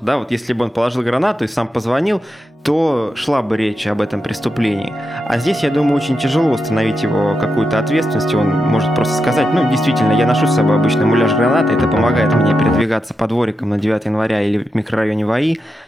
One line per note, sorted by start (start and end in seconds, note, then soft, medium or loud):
0.36 12.81 D#3 medium
0.36 11.80 D#5 medium
0.53 12.81 A#3 medium
0.99 12.81 F#4 medium
1.71 12.81 C#4 medium
3.09 8.06 F5 medium
7.84 11.79 F#5 medium
11.79 12.81 D#2 medium
11.79 11.86 D#2 loud
11.79 11.88 C#4 medium
11.79 12.81 C#5 medium
11.97 12.09 F#2 medium
12.14 12.27 F#2 medium
12.14 12.24 D#4 medium
12.26 12.81 F5 medium
12.32 12.40 A#2 medium
12.32 12.48 F#4 medium
12.50 12.63 D#3 medium
12.68 12.81 D#2 medium
12.68 12.81 A#4 medium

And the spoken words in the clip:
Да, вот если бы он положил гранату и сам позвонил, то шла бы речь об этом преступлении. А здесь, я думаю, очень тяжело установить его какую-то ответственность. Он может просто сказать, ну, действительно, я ношу с собой обычно муляж гранаты, это помогает мне передвигаться по дворикам на 9 января или в микрорайоне ВАИ,